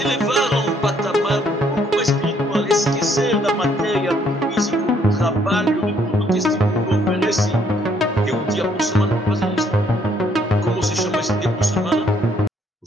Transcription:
X:1
M:4/4
L:1/16
Q:1/4=96
K:C#dor
V:1 name="Synth arpeggio sound" clef=bass
C, G, G C, E, C, G, G C, E, C, G, G C, E, C, | G, G C, E, C, G, G C, E, C, E C, C G, E B, | G,, A,, G,, F, D G,, A,, G,, F, D G,, A,, G,, F, D G,, | A,, G,, F, D G,, A,, G,, F, D G,, A,, G,, F, D G,, A,, |
G,, F, D G,, A,, G,, F, D G,, A,, G,, F, D G,, A,, G,, |]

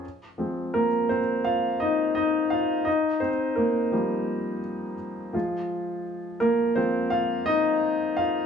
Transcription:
X:1
M:4/4
L:1/8
Q:"Swing 16ths" 1/4=85
K:Fm
V:1 name="Grand piano"
z2 [B,B] [Cc] [Ff] [Ee] [Ee] [Ff] | [Ee] [Cc] [B,B]3 z3 | z2 [B,B] [Cc] [Ff] [Ee]2 [Ff] |]
V:2 name="Grand piano" clef=bass
z [F,A,C] z6 | z3 [F,G,B,]3 z [F,A,F]- | [F,A,F]2 z [F,A,F] z4 |]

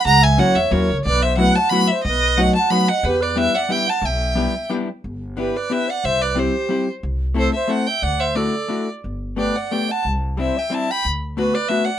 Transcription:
X:1
M:3/4
L:1/16
Q:1/4=180
K:Em
V:1 name="Violin"
^a2 ^g2 f2 e2 ^c3 z | d2 e2 f2 a2 b2 e2 | ^d4 f2 a2 b2 f2 | B2 d2 e2 f2 g2 a2 |
g8 z4 | [K:G] z4 B2 d2 e2 f2 | e2 d2 c6 z2 | z4 c2 e2 f2 g2 |
f2 e2 d6 z2 | z4 d2 f2 g2 a2 | z4 e2 g2 a2 b2 | z4 B2 d2 e2 f2 |]
V:2 name="Flute"
f2 e2 ^c2 c2 ^A3 z | B2 c2 B2 f2 f2 c2 | B4 ^d2 f2 f2 d2 | G2 B2 B2 d2 e2 f2 |
e8 z4 | [K:G] z4 G2 B2 B2 d2 | c2 B2 G6 z2 | z4 A2 c2 c2 e2 |
d2 c2 A6 z2 | z4 B2 d2 d2 f2 | z4 c2 e2 e2 g2 | z4 F2 B2 B2 d2 |]
V:3 name="Hollow-body jazz guitar"
z4 [F,^A,^CEF]2 z2 [F,A,CEF]2 z2 | z4 [F,A,B,EF]2 z2 [F,A,B,EF]2 z2 | z4 [F,A,B,^DF]2 z2 [F,A,B,DF]2 z2 | z4 [G,B,DEG]2 z2 [G,B,DEG]2 z2 |
z4 [G,B,DEG]2 z2 [G,B,DEG]2 z2 | [K:G] z4 [B,DEG]2 z2 [B,DEG]2 z2 | z4 [G,CEG]2 z2 [G,CEG]2 z2 | z4 [A,CEA]2 z2 [A,CEA]2 z2 |
z4 [A,DEF]2 z2 [A,DEF]2 z2 | z4 [A,B,DG]2 z2 [A,B,DG]2 z2 | z4 [G,CDE]2 z2 [G,CDE]2 z2 | z4 [A,B,DF]2 z2 [A,B,DF]2 z2 |]
V:4 name="Upright bass" clef=bass
^C,,6 E,,2 ^D,,2 C,,2 | B,,,8 z4 | B,,,8 z4 | E,,8 z4 |
B,,,8 z4 | [K:G] G,,,8 z4 | C,,8 z4 | C,,8 z4 |
D,,8 z4 | G,,,8 z4 | C,,8 z4 | D,,8 z4 |]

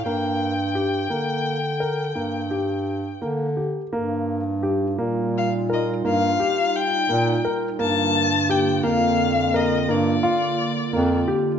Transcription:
X:1
M:11/8
L:1/8
Q:1/4=86
K:Eblyd
V:1 name="Violin"
g8- g z2 | z4 f e f2 g2 z | a2 g f2 e d4 z |]
V:2 name="Grand piano"
B,2 G B,2 B B, G2 B, G | B,2 G B,2 B B, G2 B, B | B,2 G B,2 B B, F2 B, G |]
V:3 name="Ambient pad"
z8 z3 | [G,EF]8- [G,EF]3 | [D,B,F]8- [D,B,F]3 |]
V:4 name="Bass clarinet" clef=bass
G,,3 D,3 G,,3 D,2 | G,,3 B,,3 G,, z2 B,, z | G,,3 F,,3 G,, z2 F,, z |]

